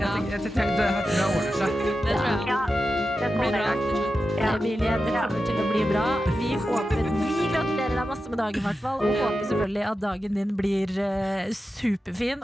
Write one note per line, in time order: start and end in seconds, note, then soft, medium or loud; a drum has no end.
0.00 0.28 A#1 medium
0.00 0.30 D#4 medium
0.00 0.30 G4 medium
0.05 snare soft
0.16 0.25 G3 medium
0.16 0.24 D#4 soft
0.16 snare soft
0.28 snare soft
0.36 0.44 G3 soft
0.36 0.45 D#4 medium
0.36 snare soft
0.47 snare soft
0.56 0.83 C#2 medium
0.56 1.08 C#5 loud
0.56 1.06 F5 loud
0.56 kick loud
0.84 0.93 G#3 soft
0.84 0.93 F4 medium
0.84 snare soft
1.04 1.32 G#1 loud
1.04 1.55 G#4 medium
1.04 1.55 D#5 loud
1.04 snare soft
1.32 1.41 G#3 medium
1.32 1.41 F4 medium
1.32 snare soft
1.53 1.81 C#2 loud
1.53 2.03 G#4 medium
1.53 2.04 C#5 medium
1.53 snare soft
1.68 snare soft
1.81 1.91 G#3 soft
1.81 1.90 F4 medium
1.81 snare soft
2.03 2.39 G#1 medium
2.03 2.27 G#4 medium
2.03 2.27 C5 medium
2.03 kick loud
2.15 snare soft
2.27 2.35 G#3 medium
2.27 2.35 F4 medium
2.27 2.46 G4 soft
2.27 2.46 A#4 medium
2.27 snare soft
2.46 2.56 G#3 medium
2.46 2.54 F4 medium
2.46 snare soft
2.67 2.94 C#2 medium
2.67 3.22 C#5 loud
2.67 3.18 F5 loud
2.67 kick medium
2.95 3.04 G#3 medium
2.95 3.04 F4 medium
2.95 snare soft
3.15 3.43 G#1 medium
3.15 3.68 D#5 loud
3.15 snare soft
3.21 3.68 G#4 medium
3.44 3.53 G#3 medium
3.44 3.52 F4 medium
3.44 snare soft
3.64 3.91 C#2 loud
3.64 4.17 G#4 medium
3.64 4.16 C#5 loud
3.64 snare soft
3.80 snare soft
3.93 4.01 G#3 medium
3.93 4.01 F4 medium
3.93 snare soft
4.14 4.49 G#1 medium
4.14 4.40 G#4 medium
4.14 4.39 C5 medium
4.14 kick loud
4.28 snare soft
4.38 4.47 G#3 medium
4.38 4.46 F4 soft
4.38 4.58 G4 medium
4.38 4.58 A#4 medium
4.38 snare soft
4.60 4.68 G#3 medium
4.60 4.67 F4 medium
4.60 snare soft
4.79 5.05 D#2 medium
4.79 4.91 A#4 loud
4.79 4.88 D#5 loud
4.79 kick medium
4.87 4.99 C#5 medium
4.87 4.97 F5 medium
4.96 5.22 C5 medium
4.96 5.21 D#5 medium
5.06 5.15 G3 medium
5.06 5.15 D#4 medium
5.06 snare soft
5.21 5.33 C5 soft
5.21 5.31 D#5 medium
5.28 5.55 A#1 medium
5.28 5.81 A#4 medium
5.28 5.80 C#5 loud
5.28 snare soft
5.56 5.64 G3 medium
5.56 5.64 D#4 medium
5.56 snare soft
5.76 6.04 D#2 loud
5.76 6.30 G4 loud
5.76 6.28 C5 loud
5.76 snare soft
5.91 snare soft
6.03 6.12 G3 medium
6.03 6.12 D#4 medium
6.03 snare soft
6.26 6.61 A#1 medium
6.26 6.53 A#4 medium
6.26 kick loud
6.30 6.55 G4 medium
6.38 snare soft
6.49 6.58 G3 medium
6.49 6.57 D#4 soft
6.49 6.57 G#4 medium
6.53 6.60 F4 medium
6.53 6.65 A#4 medium
6.58 6.67 G4 medium
6.64 6.92 F4 medium
6.64 6.90 G#4 medium
6.69 6.77 G3 medium
6.69 6.77 D#4 medium
6.69 snare soft
6.90 7.17 D#2 medium
6.90 8.59 D#4 medium
6.90 8.58 G4 loud
6.90 kick loud
7.18 7.26 G3 medium
7.18 7.26 D#4 medium
7.18 snare soft
7.29 snare soft
7.39 7.65 A#1 medium
7.39 snare soft
7.54 snare soft
7.66 7.75 G3 medium
7.66 7.75 D#4 medium
7.66 snare soft
7.78 snare soft
7.88 7.95 D#2 medium
7.88 kick medium
7.88 snare soft
9.00 9.27 C#2 medium
9.00 9.41 G#3 loud
9.00 9.13 G#3 medium
9.00 9.12 F4 medium
9.00 9.40 D#5 loud
9.28 9.38 G#3 medium
9.28 9.37 F4 medium
9.43 9.53 C4 medium
9.43 9.51 D#5 medium
9.49 9.64 G#1 loud
9.49 9.61 G#3 medium
9.49 9.64 G#3 medium
9.49 9.61 F4 medium
9.49 9.64 C#5 loud